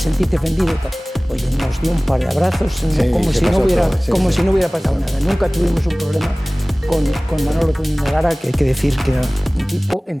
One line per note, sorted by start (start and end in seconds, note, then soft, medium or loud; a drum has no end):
0.00 0.22 F1 loud
0.00 open hi-hat loud
0.00 ride medium
0.00 shaker medium
0.13 closed hi-hat medium
0.13 shaker soft
0.23 0.34 F1 loud
0.23 kick loud
0.23 closed hi-hat medium
0.23 ride medium
0.23 shaker soft
0.36 0.57 F1 loud
0.36 closed hi-hat soft
0.36 shaker soft
0.46 open hi-hat loud
0.46 ride medium
0.46 shaker medium
0.59 0.91 F1 loud
0.59 closed hi-hat medium
0.59 shaker soft
0.69 kick loud
0.69 clap loud
0.69 closed hi-hat medium
0.69 ride medium
0.69 shaker soft
0.83 closed hi-hat soft
0.83 shaker soft
0.92 1.01 C5 medium
0.92 open hi-hat loud
0.92 ride medium
0.92 shaker medium
1.06 1.12 C5 medium
1.06 closed hi-hat medium
1.06 shaker soft
1.15 1.60 F1 loud
1.15 kick loud
1.15 closed hi-hat medium
1.15 ride medium
1.15 shaker soft
1.29 shaker soft
1.38 open hi-hat loud
1.38 ride medium
1.38 shaker medium
1.52 closed hi-hat soft
1.52 shaker soft
1.61 2.06 F1 loud
1.61 kick loud
1.61 clap loud
1.61 closed hi-hat medium
1.61 ride medium
1.61 shaker soft
1.75 closed hi-hat soft
1.75 shaker soft
1.85 open hi-hat loud
1.85 ride medium
1.85 shaker medium
1.98 closed hi-hat medium
1.98 shaker soft
2.08 2.19 F1 loud
2.08 kick loud
2.08 closed hi-hat medium
2.08 ride medium
2.08 shaker soft
2.21 2.52 F2 loud
2.21 closed hi-hat soft
2.21 shaker soft
2.31 open hi-hat loud
2.31 ride medium
2.31 shaker medium
2.44 closed hi-hat soft
2.44 shaker soft
2.53 2.98 F1 medium
2.53 kick loud
2.53 clap loud
2.53 closed hi-hat medium
2.53 ride medium
2.53 shaker soft
2.67 closed hi-hat soft
2.67 shaker soft
2.77 open hi-hat loud
2.77 ride medium
2.77 shaker medium
2.90 closed hi-hat medium
2.90 shaker soft
3.00 3.45 F1 medium
3.00 kick loud
3.00 closed hi-hat medium
3.00 ride medium
3.00 shaker soft
3.13 closed hi-hat soft
3.13 shaker soft
3.23 open hi-hat loud
3.23 ride medium
3.23 shaker medium
3.36 closed hi-hat soft
3.36 shaker soft
3.45 3.91 F1 loud
3.45 kick loud
3.45 clap loud
3.45 closed hi-hat medium
3.45 ride medium
3.45 shaker soft
3.59 closed hi-hat soft
3.59 shaker soft
3.69 open hi-hat loud
3.69 ride medium
3.69 shaker medium
3.82 closed hi-hat medium
3.82 shaker soft
3.92 kick loud
3.92 closed hi-hat medium
3.92 ride medium
3.92 shaker soft
4.06 closed hi-hat soft
4.06 shaker soft
4.15 4.60 G#1 loud
4.15 open hi-hat loud
4.15 ride medium
4.15 shaker medium
4.29 closed hi-hat soft
4.29 shaker soft
4.38 kick loud
4.38 clap loud
4.38 closed hi-hat medium
4.38 ride medium
4.38 shaker soft
4.52 closed hi-hat soft
4.52 shaker soft
4.61 open hi-hat loud
4.61 ride medium
4.61 shaker medium
4.75 closed hi-hat medium
4.75 shaker soft
4.85 5.29 G1 loud
4.85 kick loud
4.85 closed hi-hat medium
4.85 ride medium
4.85 shaker soft
4.99 shaker soft
5.08 open hi-hat loud
5.08 ride medium
5.08 shaker medium
5.21 closed hi-hat medium
5.21 shaker soft
5.30 5.75 G1 loud
5.30 5.39 G4 medium
5.30 kick loud
5.30 clap loud
5.30 closed hi-hat medium
5.30 ride medium
5.30 shaker soft
5.44 5.50 G4 medium
5.44 closed hi-hat soft
5.44 shaker soft
5.54 open hi-hat loud
5.54 ride medium
5.54 shaker medium
5.67 closed hi-hat medium
5.67 shaker soft
5.77 5.88 G1 loud
5.77 kick loud
5.77 closed hi-hat medium
5.77 ride medium
5.77 shaker soft
5.90 6.21 G2 loud
5.90 5.96 A#4 medium
5.90 closed hi-hat soft
5.90 shaker soft
6.00 6.08 A#4 medium
6.00 open hi-hat loud
6.00 ride medium
6.00 shaker medium
6.13 closed hi-hat medium
6.13 shaker soft
6.22 6.68 G1 medium
6.22 kick loud
6.22 clap loud
6.22 closed hi-hat medium
6.22 ride medium
6.22 shaker soft
6.36 closed hi-hat soft
6.36 shaker soft
6.46 open hi-hat loud
6.46 ride medium
6.46 shaker medium
6.59 closed hi-hat medium
6.59 shaker soft
6.69 7.14 G1 medium
6.69 kick loud
6.69 closed hi-hat medium
6.69 ride medium
6.69 shaker soft
6.83 6.89 A#4 medium
6.83 shaker soft
6.92 7.01 A#4 medium
6.92 open hi-hat loud
6.92 ride medium
6.92 shaker medium
7.06 7.18 C5 medium
7.06 closed hi-hat medium
7.06 shaker soft
7.15 7.60 G1 loud
7.15 kick loud
7.15 clap loud
7.15 closed hi-hat medium
7.15 ride medium
7.15 shaker soft
7.29 7.35 A#4 medium
7.29 closed hi-hat soft
7.29 shaker soft
7.38 7.47 A#4 medium
7.38 open hi-hat loud
7.38 ride medium
7.38 shaker medium
7.52 closed hi-hat medium
7.52 shaker soft
7.61 7.73 G1 loud
7.61 kick loud
7.61 closed hi-hat medium
7.61 ride medium
7.61 shaker soft
7.75 7.96 G1 loud
7.75 closed hi-hat soft
7.75 shaker soft
7.85 open hi-hat loud
7.85 ride medium
7.85 shaker medium
7.98 8.29 G1 loud
7.98 closed hi-hat medium
7.98 shaker soft
8.07 kick loud
8.07 clap loud
8.07 closed hi-hat medium
8.07 ride medium
8.07 shaker soft
8.21 closed hi-hat soft
8.21 shaker soft
8.31 open hi-hat loud
8.31 ride medium
8.31 shaker medium
8.44 closed hi-hat medium
8.44 shaker soft
8.54 8.98 G1 medium
8.54 kick loud
8.54 closed hi-hat medium
8.54 ride medium
8.54 shaker soft
8.68 shaker soft
8.77 open hi-hat loud
8.77 ride medium
8.77 shaker medium
8.90 closed hi-hat medium
8.90 shaker soft
8.99 9.45 G1 loud
8.99 kick loud
8.99 clap loud
8.99 closed hi-hat medium
8.99 ride medium
8.99 shaker soft
9.13 closed hi-hat soft
9.13 shaker soft
9.23 open hi-hat loud
9.23 ride medium
9.23 shaker medium
9.36 closed hi-hat medium
9.36 shaker soft
9.46 9.57 G1 loud
9.46 kick loud
9.46 closed hi-hat medium
9.46 ride medium
9.46 shaker soft
9.59 9.91 G2 loud
9.59 closed hi-hat soft
9.59 shaker soft
9.69 open hi-hat loud
9.69 ride medium
9.69 shaker medium
9.82 closed hi-hat medium
9.82 shaker soft